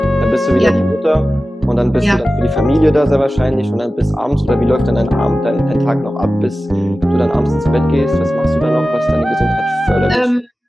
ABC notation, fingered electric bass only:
X:1
M:4/4
L:1/16
Q:1/4=94
K:Ebmix
V:1 name="Fingered electric bass" clef=bass
_G,,,2 z _G,, G,,2 z D,,2 z C,,2 B,,,2 =G,,,2 | A,,,3 B,,, z A,,, A,,2 z A,,, z G,,, A,,,2 C,,2 | D,,2 z D, D,2 z A,,2 z G,,2 F,,2 =D,,2 | E,,3 F,, z E,, E,2 z E,, z B,,, z2 _G,,,2 |]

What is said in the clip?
dann bist du wieder ja. die Mutter und dann bist ja. du dann für die Familie da sehr wahrscheinlich und dann bis abends oder wie läuft dann dein Abend, dein, dein Tag noch ab, bis du dann abends ins Bett gehst? Was machst du dann noch, was deine Gesundheit förderlich ähm,